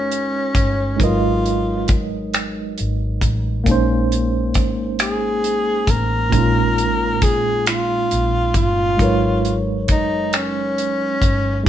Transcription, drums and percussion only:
0.12 closed hi-hat
0.55 kick, closed hi-hat
1.00 kick, closed hi-hat
1.46 closed hi-hat
1.88 kick, closed hi-hat
2.34 finger snap, closed hi-hat
2.78 closed hi-hat
3.21 kick, closed hi-hat
3.66 kick, closed hi-hat
4.12 closed hi-hat
4.54 kick, closed hi-hat
4.99 finger snap, closed hi-hat
5.44 closed hi-hat
5.87 kick, closed hi-hat
6.32 kick, closed hi-hat
6.78 closed hi-hat
7.22 kick, closed hi-hat
7.66 finger snap, closed hi-hat
8.11 closed hi-hat
8.54 kick, closed hi-hat
8.99 kick, closed hi-hat
9.45 closed hi-hat
9.88 kick, closed hi-hat
10.33 finger snap, closed hi-hat
10.78 closed hi-hat
11.22 kick, closed hi-hat

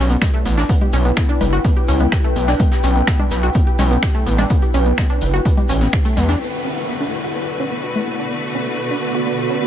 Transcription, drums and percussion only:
0.10 closed hi-hat, shaker
0.22 finger snap, kick, snare, closed hi-hat, low conga, shaker
0.34 closed hi-hat, shaker
0.45 closed hi-hat, open hi-hat, shaker
0.57 snare, closed hi-hat, shaker
0.69 kick, closed hi-hat, shaker
0.81 closed hi-hat, low conga, shaker
0.93 closed hi-hat, open hi-hat, shaker
1.05 closed hi-hat, shaker
1.17 finger snap, kick, snare, closed hi-hat, shaker
1.28 shaker
1.41 closed hi-hat, open hi-hat, low conga, shaker
1.53 closed hi-hat, shaker
1.64 kick, closed hi-hat, shaker
1.76 closed hi-hat, shaker
1.88 closed hi-hat, open hi-hat, shaker
2.00 closed hi-hat, low conga, shaker
2.12 finger snap, kick, snare, closed hi-hat, shaker
2.24 closed hi-hat, shaker
2.36 closed hi-hat, open hi-hat, shaker
2.48 snare, closed hi-hat, shaker
2.59 kick, closed hi-hat, low conga, shaker
2.72 snare, closed hi-hat, shaker
2.83 snare, closed hi-hat, open hi-hat, shaker
2.96 closed hi-hat, shaker
3.07 finger snap, kick, snare, closed hi-hat, shaker
3.19 low conga, shaker
3.31 snare, closed hi-hat, open hi-hat, shaker
3.43 closed hi-hat, shaker
3.54 kick, closed hi-hat, shaker
3.67 closed hi-hat, shaker
3.78 snare, open hi-hat, low conga, shaker
3.91 closed hi-hat, shaker
4.03 finger snap, kick, snare, closed hi-hat, shaker
4.15 closed hi-hat, shaker
4.26 closed hi-hat, open hi-hat, shaker
4.38 snare, closed hi-hat, low conga, shaker
4.50 kick, closed hi-hat, shaker
4.62 closed hi-hat, shaker
4.74 closed hi-hat, open hi-hat, shaker
4.85 closed hi-hat, shaker
4.98 finger snap, kick, snare, closed hi-hat, low conga, shaker
5.10 closed hi-hat, shaker
5.21 closed hi-hat, open hi-hat, shaker
5.34 closed hi-hat, shaker
5.45 kick, closed hi-hat, shaker
5.57 closed hi-hat, low conga, shaker
5.69 closed hi-hat, open hi-hat, shaker
5.80 snare, open hi-hat, shaker
5.93 finger snap, kick, snare, closed hi-hat, shaker
6.05 closed hi-hat, shaker
6.17 snare, open hi-hat, low conga, shaker
6.29 snare, closed hi-hat, shaker

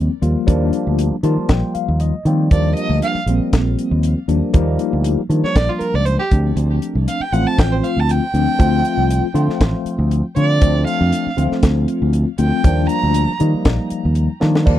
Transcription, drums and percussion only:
0.23 closed hi-hat
0.48 kick, closed hi-hat
0.73 closed hi-hat
0.99 closed hi-hat
1.23 closed hi-hat
1.49 kick, snare, closed hi-hat
1.75 closed hi-hat
2.00 closed hi-hat
2.26 closed hi-hat
2.51 kick, closed hi-hat
2.77 closed hi-hat
3.02 closed hi-hat
3.27 closed hi-hat
3.53 kick, snare, closed hi-hat
3.79 closed hi-hat
4.03 closed hi-hat
4.29 closed hi-hat
4.54 kick, closed hi-hat
4.79 closed hi-hat
5.04 closed hi-hat
5.30 closed hi-hat
5.45 snare
5.56 kick, snare, closed hi-hat
5.81 closed hi-hat
6.06 closed hi-hat
6.31 kick, closed hi-hat
6.57 closed hi-hat
6.82 closed hi-hat
7.08 closed hi-hat
7.33 closed hi-hat
7.58 kick, snare, closed hi-hat
7.84 closed hi-hat
8.09 closed hi-hat
8.35 closed hi-hat
8.60 kick, closed hi-hat
8.85 closed hi-hat
9.10 closed hi-hat
9.36 closed hi-hat
9.50 snare
9.61 kick, snare, closed hi-hat
9.86 closed hi-hat
10.11 closed hi-hat
10.36 closed hi-hat
10.61 kick, closed hi-hat
10.87 closed hi-hat
11.12 closed hi-hat
11.38 closed hi-hat
11.52 snare
11.63 kick, snare, closed hi-hat
11.88 closed hi-hat
12.13 closed hi-hat
12.38 closed hi-hat
12.64 kick, closed hi-hat
12.89 closed hi-hat
13.14 closed hi-hat
13.40 closed hi-hat
13.65 kick, snare, closed hi-hat
13.90 closed hi-hat
14.15 closed hi-hat
14.41 snare
14.55 snare
14.67 kick, crash

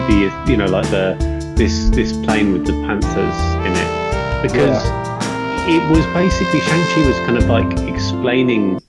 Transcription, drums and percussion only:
0.11 kick, shaker
0.46 kick, shaker
0.67 shaker
0.83 snare, clap, shaker
1.20 kick, shaker
1.41 shaker
1.57 kick, shaker
1.93 kick, shaker
2.13 shaker
2.29 snare, clap, shaker
2.66 shaker
3.02 kick, shaker
3.38 shaker
3.75 snare, clap, shaker
4.12 kick, shaker
4.32 kick
4.49 shaker
4.85 kick, shaker
5.04 shaker
5.21 snare, clap, shaker
5.58 snare, shaker
5.94 kick, shaker
6.31 kick, shaker
6.51 shaker
6.67 snare, clap, shaker
7.04 kick, shaker
7.40 kick, shaker
7.77 kick, shaker

